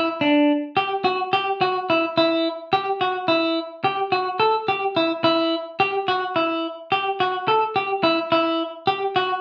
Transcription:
0.21 D4
0.77 G4
1.04 F#4
1.33 G4
1.61 F#4
1.90 E4
2.18 E4
2.73 G4
3.01 F#4
3.28 E4
3.84 G4
4.12 F#4
4.40 A4
4.68 G4
4.96 E4
5.24 E4
5.80 G4
6.08 F#4
6.36 E4
6.92 G4
7.20 F#4
7.48 A4
7.76 G4
8.03 E4
8.32 E4
8.87 G4
9.16 F#4

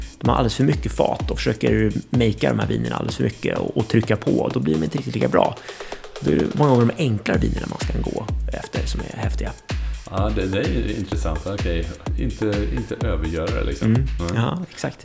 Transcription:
0.02 open hi-hat
0.13 closed hi-hat
0.25 kick, snare, closed hi-hat
0.37 closed hi-hat
0.49 open hi-hat
0.61 closed hi-hat
0.72 kick, snare, closed hi-hat
0.84 closed hi-hat
0.96 open hi-hat
1.08 closed hi-hat
1.20 kick, snare, closed hi-hat
1.32 closed hi-hat
1.43 open hi-hat
1.55 closed hi-hat
1.67 kick, snare, closed hi-hat
1.79 closed hi-hat
1.91 open hi-hat
2.02 closed hi-hat
2.14 kick, snare, closed hi-hat
2.26 closed hi-hat
2.38 open hi-hat
2.50 closed hi-hat
2.61 kick, snare, closed hi-hat
2.73 closed hi-hat
2.85 open hi-hat
2.97 closed hi-hat
3.09 kick, snare, closed hi-hat
3.20 closed hi-hat
3.32 open hi-hat
3.44 closed hi-hat
3.56 kick, snare, closed hi-hat
3.68 closed hi-hat
3.80 snare, open hi-hat
3.91 closed hi-hat
4.03 kick, snare, closed hi-hat
4.15 closed hi-hat
4.27 snare, open hi-hat
4.39 closed hi-hat
4.50 kick, snare, closed hi-hat
4.62 closed hi-hat
4.74 snare, open hi-hat
4.86 closed hi-hat
4.98 kick, snare, closed hi-hat
5.09 closed hi-hat
5.21 snare, open hi-hat
5.33 closed hi-hat
5.45 kick, snare, closed hi-hat
5.57 snare, closed hi-hat
5.68 snare, open hi-hat
5.80 snare, closed hi-hat
5.92 kick, snare, closed hi-hat
6.04 snare, closed hi-hat
6.16 snare, open hi-hat
6.28 snare, closed hi-hat
6.39 kick, snare, closed hi-hat
6.45 snare
6.51 snare, closed hi-hat
6.57 snare
6.63 snare, open hi-hat
6.69 snare
6.75 snare, closed hi-hat
6.81 snare
7.34 kick, closed hi-hat, crash
7.58 cross-stick, open hi-hat
7.69 closed hi-hat
7.81 kick, clap, closed hi-hat
8.05 open hi-hat
8.17 closed hi-hat
8.28 kick, closed hi-hat
8.40 closed hi-hat
8.52 open hi-hat
8.64 cross-stick, closed hi-hat
8.75 kick, clap, closed hi-hat
8.99 cross-stick, open hi-hat
9.11 closed hi-hat
9.23 kick, closed hi-hat
9.47 cross-stick, open hi-hat
9.58 closed hi-hat
9.70 kick, clap, closed hi-hat
9.94 open hi-hat
10.06 closed hi-hat
10.17 kick, closed hi-hat
10.29 clap, closed hi-hat
10.41 open hi-hat
10.53 cross-stick, closed hi-hat
10.64 kick, clap, closed hi-hat
10.88 open hi-hat
11.00 closed hi-hat
11.12 kick, closed hi-hat
11.35 cross-stick, open hi-hat
11.47 closed hi-hat
11.59 kick, clap, closed hi-hat
11.83 open hi-hat
11.94 closed hi-hat
12.06 kick, closed hi-hat
12.18 closed hi-hat
12.30 open hi-hat
12.42 cross-stick, closed hi-hat
12.53 kick, clap, closed hi-hat
12.77 cross-stick, open hi-hat
12.89 closed hi-hat
13.01 kick, closed hi-hat
13.24 cross-stick, open hi-hat
13.36 closed hi-hat
13.48 kick, clap, closed hi-hat
13.72 open hi-hat
13.83 closed hi-hat
13.95 kick, closed hi-hat
14.07 clap, closed hi-hat
14.19 open hi-hat

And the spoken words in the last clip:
De har alldeles för mycket fat och försöker makea de här vinerna alldeles för mycket och, och trycka på och då blir de inte riktigt lika bra. Så det är många gånger de enklare vinerna man ska gå efter som är häftiga. Ja, det, det är intressant. Okej, inte, inte övergöra det liksom. Mm. Ja, exakt.